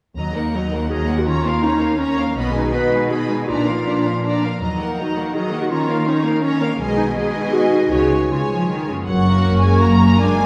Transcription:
0.17 double bass section D#2, cello section D#2, harp D#3, viola section F#3, violin section D#5 A#5
0.35 viola section A#3, clarinet D#4, harp D#4, violin section A#4 F#5
0.55 viola section F#3, harp A#3, violin section D#5 A#5
0.72 viola section A#3, harp F#4, violin section A#4 F#5
0.90 viola section F#3, clarinet G#4, harp A#4, violin section D#5 A#5
1.08 viola section A#3, harp F#4, violin section A#4 F#5
1.19 clarinet F#4
1.27 harp D#3, viola section C#4, clarinet F4, violin section C#5 A#5
1.44 viola section A#3, harp A#3, violin section A#4 F5
1.63 viola section C#4, harp C#4, clarinet D#4, violin section C#5 A#5
1.81 viola section A#3, harp F4, violin section A#4 F5
1.98 viola section C#4, clarinet C#4, harp A#4, violin section C#5 A#5
2.17 viola section A#3, harp F4, violin section A#4 F5
2.36 double bass section B1, harp B2, cello section B2, viola section B3, violin section D#5 B5
2.53 viola section G#3, harp B3, clarinet D#4, violin section B4 G#5
2.73 viola section B3, harp D#4, clarinet B4, violin section D#5 B5
2.91 viola section G#3, harp B3, violin section B4 G#5
3.09 viola section B3, clarinet G#4, harp G#4, violin section D#5 B5
3.29 viola section G#3, harp D#4, violin section B4 G#5
3.48 double bass section A#1, cello section A#2, harp A#2, viola section D4, clarinet F4, violin section D5 A#5
3.68 harp F3, viola section A#3, violin section A#4 F5
3.86 harp D4, viola section D4, violin section D5 A#5
4.04 viola section A#3, harp F4, violin section A#4 F5
4.24 viola section D4, harp A#4, violin section D5 A#5
4.42 viola section A#3, harp F4, violin section A#4 F5
4.60 double bass section D#2, harp D#3, cello section D#3, viola section F#3, violin section D#5 A#5
4.79 viola section A#3, harp A#3, clarinet D#4, violin section A#4 F#5
4.98 viola section F#3, harp D#4, violin section D#5 A#5
5.17 viola section A#3, harp F#4, violin section A#4 F#5
5.34 viola section F#3, clarinet G#4, harp A#4, violin section D#5 A#5
5.52 viola section A#3, harp F#4, violin section A#4 F#5
5.62 clarinet F#4
5.70 harp D#3, viola section C#4, clarinet F4, violin section C#5 A#5
5.88 viola section A#3, harp A#3, violin section A#4 F5
6.06 viola section C#4, harp C#4, clarinet D#4, violin section C#5 A#5
6.24 viola section A#3, harp F4, violin section A#4 F5
6.42 clarinet C#4, viola section C#4, harp A#4, violin section C#5 A#5
6.61 viola section A#3, harp F4, violin section A#4 F5
6.79 double bass section B1, harp B2, cello section B2, viola section G#3, violin section D#5 G#5
6.97 harp B3, clarinet D#4
7.16 viola section G#3, harp G#3, clarinet G#4, violin section D#5 G#5
7.36 harp D#4
7.53 clarinet F#4, harp G#4
7.72 harp D#4
7.91 double bass section C#2, cello section C#3, harp C#3, viola section G#3, clarinet F#4, violin section C#5 G#5
8.12 harp G#3
8.30 cello section C#3, viola section G#3, harp C#4, clarinet F4, violin section C#5 G#5
8.50 cello section F3, harp G#4
8.69 cello section D#3, harp C#4
8.88 harp F#2 G#4, cello section C#3
8.94 harp A#3
8.99 harp C#4
9.03 french horn section F#3, harp F#4, violin section F#5
9.07 double bass section F#1, cello section F#2, clarinet A#4, flute C#6
9.26 viola section A#3 C#4, violin section F#4 A#4
9.45 double bass section F#1, cello section F#2
9.63 french horn section G#3, viola section A#3 C#4, violin section F#4 A#4 G#5
9.82 double bass section F#1, cello section F#2, french horn section A#3, violin section A#5
10.02 harp F#2, viola section A#3 C#4, violin section F#4 A#4
10.07 harp A#3
10.11 harp D4
10.16 harp F4, violin section G#5
10.20 double bass section F#1, cello section F#2, french horn section G#3, viola section A#3 D4, violin section F4 A#4, flute D6
10.40 viola section A#3 D4, violin section F4 A#4

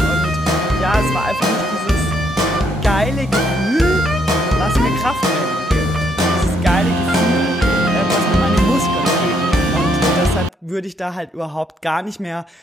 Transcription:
0.00 picked electric bass D#2, lead electric guitar F5
0.24 lead electric guitar D#5
0.46 snare, open hi-hat
0.70 picked electric bass C2, kick
0.94 picked electric bass C3, lead electric guitar C5, kick, open hi-hat
1.41 lead electric guitar D#5, snare, open hi-hat
1.89 picked electric bass D#2, lead electric guitar D5, kick, open hi-hat
2.13 lead electric guitar D5
2.36 picked electric bass G1, snare, open hi-hat
2.61 picked electric bass G1, kick
2.84 picked electric bass C2, kick, open hi-hat
3.32 lead electric guitar G5, snare, open hi-hat
3.79 picked electric bass D#2, lead electric guitar F5, kick, open hi-hat
4.06 lead electric guitar D#5
4.27 snare, open hi-hat
4.51 picked electric bass C2, kick
4.75 picked electric bass C3, lead electric guitar C5, kick, open hi-hat
5.22 lead electric guitar D#5, snare, open hi-hat
5.71 picked electric bass D#2, lead electric guitar D5, kick, open hi-hat
5.96 lead electric guitar D5
6.17 picked electric bass F2, snare, open hi-hat
6.42 picked electric bass F2, kick
6.66 distorted electric guitar F2 C3 F3, picked electric bass F2, clean electric guitar F2, kick, open hi-hat
6.90 distorted electric guitar F2 C3 F3, clean electric guitar F4
7.09 lead electric guitar F5
7.14 distorted electric guitar F2 C3 F3, clean electric guitar C4, lead electric guitar G5, snare, open hi-hat
7.36 distorted electric guitar F2 C3 F3, clean electric guitar F3
7.61 distorted electric guitar F2 C3 F3, picked electric bass G#2, clean electric guitar C4, lead electric guitar F5, kick, open hi-hat
7.84 distorted electric guitar F2 C3 F3, clean electric guitar F4, lead electric guitar D#5
8.08 distorted electric guitar F2 C3 F3, clean electric guitar C4, snare, open hi-hat
8.33 distorted electric guitar F2 C3 F3, picked electric bass F2, clean electric guitar F3, kick
8.56 clean electric guitar F2, distorted electric guitar F2 C3 F3, picked electric bass F3, lead electric guitar C5, kick, open hi-hat
8.80 distorted electric guitar F2 C3 F3, clean electric guitar F4
9.04 distorted electric guitar F2 C3 F3, clean electric guitar C4, lead electric guitar D#5, snare, open hi-hat
9.28 distorted electric guitar F2 C3 F3, clean electric guitar F3
9.51 picked electric bass D2, distorted electric guitar F2 C3 F3, clean electric guitar C4, lead electric guitar D5, kick, open hi-hat
9.76 distorted electric guitar F2 C3 F3, clean electric guitar F4, lead electric guitar D5
10.00 distorted electric guitar F2 C3 F3, clean electric guitar C4, snare, open hi-hat
10.24 distorted electric guitar F2 C3 F3, picked electric bass F2, clean electric guitar F3, kick

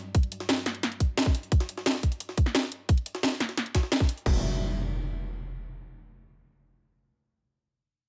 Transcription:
Already playing: analog synth pad G3 F#4 D5
0.15 kick, closed hi-hat
0.23 closed hi-hat
0.32 closed hi-hat
0.40 snare, closed hi-hat
0.49 snare, closed hi-hat
0.57 snare
0.66 snare, closed hi-hat
0.75 closed hi-hat
0.83 snare, closed hi-hat
0.92 closed hi-hat
1.00 kick, closed hi-hat
1.17 snare, closed hi-hat
1.26 kick, snare
1.35 closed hi-hat
1.43 closed hi-hat
1.52 kick, closed hi-hat
1.60 snare, closed hi-hat
1.69 closed hi-hat
1.77 snare
1.86 snare, closed hi-hat
1.95 snare
2.03 kick, closed hi-hat
2.12 closed hi-hat
2.20 closed hi-hat
2.29 snare
2.37 kick, closed hi-hat
2.46 snare
2.55 snare, closed hi-hat
2.63 snare
2.72 closed hi-hat
2.89 kick, closed hi-hat
2.98 closed hi-hat
3.06 closed hi-hat
3.15 snare, closed hi-hat
3.23 snare, closed hi-hat
3.32 snare
3.40 snare, closed hi-hat
3.49 snare, closed hi-hat
3.57 snare, closed hi-hat
3.66 closed hi-hat
3.75 kick, snare, closed hi-hat
3.83 snare
3.92 snare, closed hi-hat
4.00 kick, snare
4.09 closed hi-hat
4.17 closed hi-hat
4.26 detuned saw bass E1, analog synth pad G3 F#4 E5, kick, crash, impact

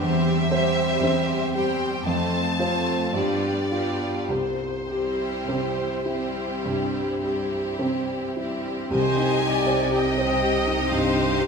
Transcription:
0.00 cello section E2, grand piano E2, viola section G3 C4, violin section G4 C5 E5
0.51 viola section G3 C4, violin section G4 C5, grand piano C5
1.02 cello section E2, grand piano C4
1.54 viola section G3 C4, grand piano G4, violin section G4 C5 G5
2.05 cello section F2, grand piano F2, viola section A3 C4, violin section F4 C5 A5
2.58 viola section A3 C4, violin section F4 C5, grand piano F4 C5
3.13 grand piano G2, cello section G2, viola section G3 B3, violin section F4 G4 D5
3.71 viola section G3 B3, violin section F4 G4, grand piano F4 G4
4.29 grand piano C2, cello section C3, violin section C5
4.89 viola section G3 C4, violin section E4 G4, grand piano G4
5.49 cello section C3, grand piano C4
6.05 viola section G3 C4, grand piano E4, violin section E4 G4
6.65 grand piano G2, cello section C3
7.23 viola section G3 C4, violin section E4 G4, grand piano G4
7.79 cello section C3, grand piano C4
8.36 viola section G3, grand piano E4, violin section E4 G4
8.40 viola section C4
8.90 grand piano C2, violin section G#5
8.95 double bass section C2, cello section C3, timpani C3, violin section G4 D#5, viola section C5
9.18 grand piano D#4
9.41 grand piano G4
9.48 viola section D5
9.67 grand piano C5
9.91 grand piano G4, violin section G5
9.97 violin section G4 D#5, viola section D#5
10.18 grand piano C5
10.41 grand piano G4
10.67 grand piano D#4
10.91 grand piano G2, violin section F5
10.96 viola section C5
11.16 grand piano D#4
11.40 grand piano G4

